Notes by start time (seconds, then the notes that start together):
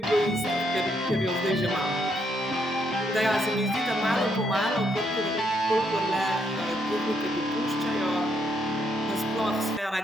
0.03 D2 A2 D3
0.08 F#5
0.25 D2 A2
0.44 F2 C3 F3 F5
0.86 C3 G3 C4 E5
1.06 D2 A2
1.27 F2 C3 F3
1.48 D2 A2 D5
1.68 G2 D3 G3 F#5
2.09 C3 G3 C4 G5
2.51 F2 C3 F3
2.91 C3 G3 C4
3.32 C3 G3 C4 G5
3.53 C3 G3
3.74 D3 A3 D4 F#5
4.14 A2 E3 A3 E5
4.35 C3 G3
4.55 D3 A3 D4
4.60 D5
4.76 C3 G3 F#5
4.96 E3 B3 E4 E5
5.37 A3 E4 A4 A5
5.78 A2 E3 A3
6.18 C3 G3 C4
6.57 D2 A2
6.61 D3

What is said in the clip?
bilo isto, ker, ker jo zdaj že imam. Da, ja, se mi zdi, da malo po malo, kolikor le uh, tehnike dopuščajo, nasplošno sfera